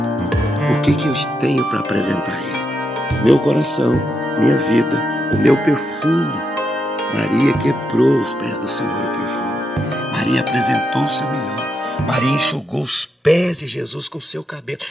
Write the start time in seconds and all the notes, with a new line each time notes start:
Already playing: A#2 D#3 F3 G#3 A#3 C4 D4 G#4 A#4 D5 G6
0.04 closed hi-hat, cabasa
0.18 F2 A#3, cabasa
0.25 cabasa
0.32 G#2, kick, cross-stick, closed hi-hat, cabasa
0.39 cabasa
0.46 F3, closed hi-hat, cabasa
0.53 cabasa
0.60 D3, closed hi-hat, cabasa
0.74 D4, cabasa
0.88 closed hi-hat, low conga, cabasa
1.01 C3 G4 G6
1.42 C4
1.57 G3 D5
1.85 D#4 C5
2.02 A#4 D#5
2.12 C3
2.41 A#4
2.54 A#4
2.69 G3
2.96 A#3 A#4
3.10 low conga
3.24 D#3
3.59 A#3
3.80 G3 A#4
3.94 low conga
4.08 D4
4.23 G5
4.35 D#3
4.63 A#4
4.91 G3
5.19 A#3
5.32 low conga
5.46 G#3 G#4
5.70 D#4
6.02 C4 D#5
6.11 A#4
6.30 D#4
6.45 C5
6.57 G#3 C5
6.85 A#4
6.99 A#4
7.13 C4
7.40 C4 A#4
7.54 low conga
7.68 A#2
8.00 A#3
8.24 F3
8.52 D4
8.68 G#4 D5
8.79 A#2
9.07 G#4
9.34 F3
9.62 A#3
9.76 low conga
9.90 C3 D#5
10.19 D#5
10.46 G3 G5
10.68 C4
10.74 D#4 A#4 G5
11.01 C3
11.29 A#4
11.57 G3 D#5
11.84 A#3
11.99 low conga
12.12 D#3 D5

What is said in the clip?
O que, que eu tenho para apresentar a Ele? O meu coração, minha vida, o meu perfume. Maria quebrou os pés do Senhor o perfume. Maria apresentou o seu melhor. Maria enxugou os pés de Jesus com o seu cabelo.